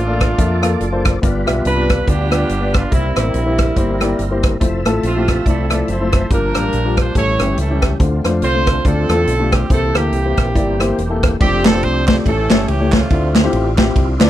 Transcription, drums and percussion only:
0.20 kick, cross-stick, closed hi-hat
0.38 kick, closed hi-hat
0.63 cross-stick, closed hi-hat
0.81 closed hi-hat
1.05 kick, cross-stick, closed hi-hat
1.23 kick, closed hi-hat
1.47 cross-stick, closed hi-hat
1.65 closed hi-hat
1.89 kick, cross-stick, closed hi-hat
2.07 kick, closed hi-hat
2.31 cross-stick, closed hi-hat
2.49 closed hi-hat
2.74 kick, cross-stick, closed hi-hat
2.92 kick, closed hi-hat
3.16 cross-stick, closed hi-hat
3.34 closed hi-hat
3.58 kick, cross-stick, closed hi-hat
3.76 kick, closed hi-hat
4.01 cross-stick, closed hi-hat
4.19 closed hi-hat
4.43 kick, cross-stick, closed hi-hat
4.61 kick, closed hi-hat
4.86 cross-stick, closed hi-hat
5.03 closed hi-hat
5.28 kick, cross-stick, closed hi-hat
5.46 kick, closed hi-hat
5.70 cross-stick, closed hi-hat
5.88 closed hi-hat
6.12 kick, cross-stick, closed hi-hat
6.30 kick, closed hi-hat
6.55 cross-stick, closed hi-hat
6.73 closed hi-hat
6.97 kick, cross-stick, closed hi-hat
7.15 kick, closed hi-hat
7.39 cross-stick, closed hi-hat
7.58 closed hi-hat
7.82 kick, cross-stick, closed hi-hat
8.00 kick, closed hi-hat
8.25 cross-stick, closed hi-hat
8.42 closed hi-hat
8.66 kick, cross-stick, closed hi-hat
8.85 kick, closed hi-hat
9.09 cross-stick, closed hi-hat
9.27 closed hi-hat
9.52 kick, cross-stick, closed hi-hat
9.70 kick, closed hi-hat
9.95 cross-stick, closed hi-hat
10.12 closed hi-hat
10.37 kick, cross-stick, closed hi-hat
10.55 kick, closed hi-hat
10.80 cross-stick, closed hi-hat
10.98 closed hi-hat
11.23 kick, cross-stick, closed hi-hat
11.41 kick, crash
11.65 snare, clap, ride
11.83 ride
12.07 kick, snare, clap, ride
12.26 kick, ride
12.50 snare, clap, ride
12.68 ride
12.92 kick, snare, clap, ride
13.10 kick, ride
13.35 snare, clap, ride
13.53 ride
13.77 kick, snare, clap, ride
13.96 kick, ride
14.20 snare, clap, ride

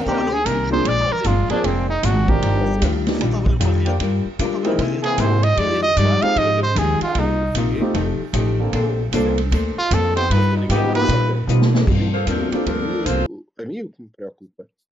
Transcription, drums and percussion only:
0.06 kick
0.46 kick, hi-hat pedal, ride
0.85 kick, ride
1.24 kick, hi-hat pedal, ride
1.50 ride
1.64 kick, ride
2.03 kick, hi-hat pedal, ride
2.28 kick
2.42 kick, ride
2.82 kick, hi-hat pedal, ride
3.07 snare, ride
3.21 kick, ride
3.46 kick
3.60 kick, hi-hat pedal, ride
3.86 ride
4.00 kick, ride
4.39 kick, hi-hat pedal, ride
4.64 ride
4.79 kick, ride
5.04 ride
5.18 kick, hi-hat pedal, ride
5.43 ride
5.57 kick, ride
5.97 kick, hi-hat pedal, ride
6.22 ride
6.36 kick, ride
6.76 kick, hi-hat pedal, ride
7.01 ride
7.15 kick, ride
7.55 kick, hi-hat pedal, ride
7.94 kick, ride
8.33 kick, hi-hat pedal, ride
8.73 kick, ride
9.12 kick, hi-hat pedal, ride
9.38 ride
9.52 kick, ride
9.91 kick, hi-hat pedal, ride
10.17 ride
10.30 kick, ride
10.69 kick, hi-hat pedal, ride
10.95 ride
11.09 kick, ride
11.48 hi-hat pedal
11.62 snare
11.75 snare
11.87 kick, crash
12.27 kick, hi-hat pedal, ride
12.52 ride
12.66 kick, ride
13.06 kick, hi-hat pedal, ride

